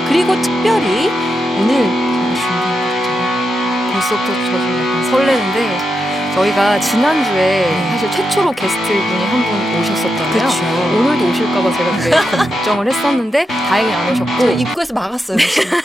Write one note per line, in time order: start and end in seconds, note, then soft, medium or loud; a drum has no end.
0.00 0.79 E2 loud
0.00 0.80 B2 medium
0.00 0.81 E3 loud
0.80 2.36 E2 medium
0.80 2.35 B2 loud
0.80 2.37 E3 loud
2.37 3.90 B2 medium
2.37 3.92 F#3 loud
2.37 3.94 B3 loud
3.91 5.28 B2 loud
3.91 5.29 F#3 medium
3.91 7.44 B3 loud
5.28 6.83 G2 medium
5.28 6.85 D3 medium
5.28 6.86 G3 loud
6.84 8.40 G2 medium
6.84 8.41 D3 medium
6.84 8.42 G3 medium
8.61 10.16 A2 loud
8.61 10.19 E3 loud
8.61 10.18 A3 loud
10.16 11.71 E2 loud
10.16 11.73 B2 loud
10.16 11.73 E3 loud
11.73 11.92 E2 loud
11.73 11.92 B2 loud
11.73 11.93 E3 loud
11.93 12.09 E2 medium
11.93 12.09 B2 medium
12.13 12.32 D3 loud
12.13 12.32 A3 loud
12.13 12.32 D4 loud
12.32 12.48 E2 medium
12.32 12.48 B2 medium
12.51 12.69 E2 medium
12.51 12.71 B2 medium
12.51 12.71 E3 loud
12.70 muted distorted electric guitar stroke medium
12.91 13.10 E3 loud
12.91 13.10 B3 loud
12.91 13.10 E4 loud
13.50 13.88 E2 medium
13.50 13.88 B2 medium
13.50 13.89 E3 loud
13.88 14.07 G2 medium
13.88 14.08 D3 medium
13.88 14.08 G3 loud
14.09 14.24 E2 medium
14.09 14.24 B2 medium
14.27 14.45 E2 medium
14.27 14.46 B2 loud
14.27 14.47 E3 loud
14.47 14.63 E2 medium
14.47 14.63 B2 medium
14.66 14.74 D3 medium
14.66 14.74 A3 medium
14.66 14.74 D4 loud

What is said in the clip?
그리고 특별히 오늘 저희가 준비한 게 있죠. 아, 벌써부터 저 좀 약간 설레는데 저희가 지난주에 네. 사실 최초로 게스트 분이 한 분 오셨었잖아요. 그렇죠. 오늘도 오실까봐 제가 되게 걱정을 했었는데 다행히 안 오셨고 입구에서 막았어요.